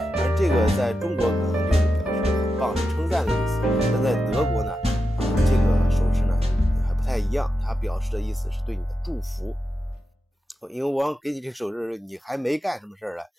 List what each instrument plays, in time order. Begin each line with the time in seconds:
Already playing: upright bass D2, grand piano G4 A#4 D5 E5
0.14 upright bass E2, grand piano D5, brush sweep, snare
0.18 grand piano G4 A#4
0.49 grand piano E3 G3 A#3 D4 G4 A#4 D5
0.66 upright bass G2, snare, hi-hat pedal
1.01 grand piano C5
1.18 upright bass F2, grand piano D#3 G3 A3 C4 C5, brush sweep, snare
1.23 grand piano D#4 A4
1.54 grand piano D5
1.71 upright bass D#2, grand piano D#5, snare, hi-hat pedal
2.06 grand piano G3 A3 C4 D#4 D5, muted upright bass stroke
2.23 upright bass D2, grand piano A4 D5, brush sweep, snare
2.27 grand piano G4
2.58 grand piano C5
2.75 upright bass D#2, grand piano A#4, snare, hi-hat pedal
3.10 grand piano A4, snare
3.27 upright bass A1, grand piano D#4 G4 A#4, brush sweep, snare
3.62 grand piano D#3 G3 A3 C4 C5
3.79 upright bass A#1, grand piano D5, snare, hi-hat pedal
4.14 grand piano D#5
4.31 upright bass C2, grand piano F5, brush sweep, snare
4.35 grand piano A4 C5
4.66 muted upright bass stroke
4.83 upright bass A1, snare, hi-hat pedal
5.18 grand piano F2 D#3 G3 A3 D4, snare
5.34 upright bass F1, grand piano F2 D#3 G3 A3 D4 C5, kick, crash
6.41 snare
6.59 kick